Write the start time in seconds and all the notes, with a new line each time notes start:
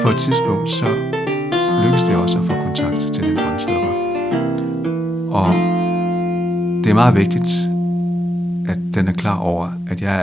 0.04 C3 E3 G4 C5
0.31 A#4
0.45 E3
0.72 C5
0.85 C3 G4
1.13 A4
1.27 D3 G4
1.52 E3 F4
1.68 F2
1.93 A4
2.08 A3
2.49 D3 A3 F#4
2.78 D4
2.92 A3
3.23 D#4
3.36 G2 G3 A#3 D4 G4
3.68 F4
3.83 G3
4.15 D4
4.31 C3 E3 A#3 E4
4.85 E3
5.44 F2 F3 A3
5.50 D#4 F4